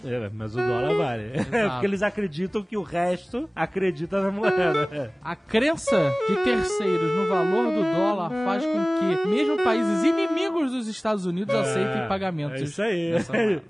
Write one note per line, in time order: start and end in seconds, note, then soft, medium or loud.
0.57 0.86 F#4 medium
0.89 1.03 G#4 medium
4.43 4.72 F#4 medium
4.74 4.83 A4 medium
5.87 6.22 C#5 medium
6.20 6.38 A4 medium
6.36 6.67 F#4 medium
6.69 6.87 G#4 medium
6.86 7.35 A4 loud
7.33 7.67 F#4 medium
7.66 7.83 D#4 medium
7.82 8.12 E4 medium
8.13 8.29 G#3 soft
8.29 8.63 B3 medium
8.61 8.79 D#4 medium
8.78 9.12 E4 medium
9.10 9.27 F#4 medium
9.26 9.56 G#4 medium
9.58 9.75 F#4 medium
9.74 10.68 E4 medium
11.49 11.67 C#5 medium
11.65 12.12 A4 medium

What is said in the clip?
É, mas o dólar vale. É porque eles acreditam que o resto acredita na moeda. A crença de terceiros no valor do dólar faz com que, mesmo países inimigos dos Estados Unidos, aceitem pagamentos. É isso aí. moeda.